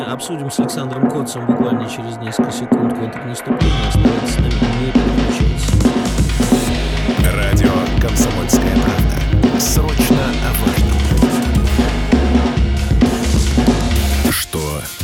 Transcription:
<<
  \new Staff \with { instrumentName = "Sub bass" } { \clef bass \time 4/4 \key cis \dorian \tempo 4 = 134 r1 | r1 | gis,,8. gis,16 r8 gis,,8. dis,,8. gis,,8. r16 | gis,,8. gis,16 r8 gis,,8. dis,,8. gis,,8. r16 |
gis,,8. gis,16 r8 gis,,8. dis,,8. gis,,8. r16 | gis,,8. gis,16 r8 gis,,8. dis,,8. gis,,8. r16 | cis,8. gis,,16 r8 cis,8. gis,,8. cis,8. r16 | cis,8. gis,,16 r8 cis,8. gis,,8. cis,8. r16 | }
  \new DrumStaff \with { instrumentName = "Drums" } \drummode { \time 4/4 cymr16 cymr16 cymr8 cymr16 sn16 cymr8 cymr16 sn16 cymr8 cymr16 sn16 <cymr sn>16 sn16 | cymr4 cymr16 sn16 cymr8 <cymr sn>16 sn16 hho8 cymr8 cymr16 sn16 | <cymc bd cymr>16 cymr16 cymr16 bd16 <cymr sn>16 sn16 cymr16 bd16 cymr16 sn16 cymr8 <cymr sn>16 sn16 <cymr sn>16 sn16 | <bd cymr>8 cymr16 bd16 <cymr sn>16 sn16 cymr16 bd16 cymr16 sn16 <hho sn>8 cymr8 cymr16 sn16 |
<bd cymr>16 cymr16 cymr16 bd16 <cymr sn>16 sn16 cymr16 bd16 cymr16 sn16 cymr8 <cymr sn>16 sn16 <cymr sn>16 sn16 | <bd cymr>8 cymr16 bd16 <cymr sn>16 sn16 cymr16 bd16 cymr16 sn16 <hho sn>8 cymr8 cymr16 sn16 | <bd cymr>16 cymr16 cymr16 bd16 <cymr sn>16 sn16 cymr16 bd16 cymr16 sn16 cymr8 <cymr sn>16 sn16 <cymr sn>16 sn16 | <bd cymr>8 cymr16 bd16 <cymr sn>16 sn16 cymr16 bd16 cymr16 sn16 <hho sn>8 cymr8 cymr16 sn16 | }
>>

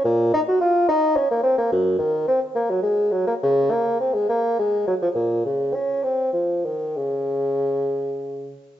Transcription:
\new Staff \with { instrumentName = "Bassoon" } { \time 6/8 \key bes \minor \tempo 4. = 69 bes,8 ees'16 ges'16 f'8 ees'8 des'16 bes16 c'16 bes16 | \key des \major ges,8 ees8 c'8 bes16 ges16 aes8 ges16 bes16 | des8 bes8 c'16 aes16 bes8 aes8 ges16 f16 | bes,8 des8 des'8 c'8 f8 ees8 |
des2~ des8 r8 | }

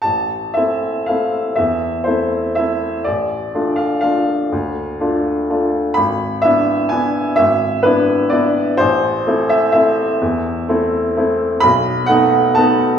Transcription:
\new Staff \with { instrumentName = "Upright piano" } { \time 3/4 \key a \minor \tempo 4 = 125 << { a''4 e''4 f''4 | e''4 c''4 e''4 | d''4. f''8 f''4~ | f''2~ f''8 r8 |
b''4 e''4 gis''4 | e''4 b'4 d''4 | c''4. e''8 e''4~ | e''2~ e''8 r8 |
b''4 fis''4 a''4 | } \\ { a,,4 <a c' e'>4 <a c' e'>4 | e,4 <a c' e'>4 <a c' e'>4 | a,,4 <a d' f'>4 <a d' f'>4 | d,4 <a d' f'>4 <a d' f'>4 |
gis,,4 <b d' e'>4 <b d' e'>4 | gis,,4 <b d' e'>4 <b d' e'>4 | a,,4 <a c' e'>4 <a c' e'>4 | e,4 <a c' e'>4 <a c' e'>4 |
b,,4 <a b dis'>4 <a b dis'>4 | } >> }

